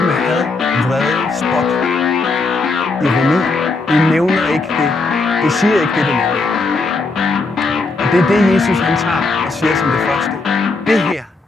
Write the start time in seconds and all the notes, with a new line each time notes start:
Already playing: A2 E3 A3
0.19 B2 F#3 B3
0.39 B2 F#3
0.60 D3 A3 D4
0.81 B2 F#3
1.00 A2 E3 A3
1.22 B2 F#3
1.41 B2 F#3 B3
1.82 F3 C4 F4
2.24 B2 F#3 B3
2.64 F3 C4 F4
2.84 B2 F#3
3.04 E3 B3 E4
3.46 E2 B2 E3
3.67 E2 B2
3.88 G2 D3 G3
4.08 E2 B2
4.29 D3 A3 D4
4.50 E2 B2
4.69 E2 B2 E3
5.10 A#2 F3 A#3
5.52 E2 B2 E3
5.93 B2 F#3 B3
6.34 A2 E3 A3
6.55 G2 D3 G3
6.75 E2 B2 E3
6.96 E2 B2
7.16 G2 D3 G3
7.36 E2 B2
7.57 D3 A3 D4
7.78 E2 B2
7.98 E2 B2 E3
8.39 A#2 F3 A#3
8.80 E2 B2 E3
9.21 A#2 F3 A#3
9.42 E2 B2
9.62 A2 E3 A3
10.04 E2 B2 E3
10.25 E2 B2
10.45 G2 D3 G3
10.66 E2 B2
10.87 D3 A3 D4
11.07 E2 B2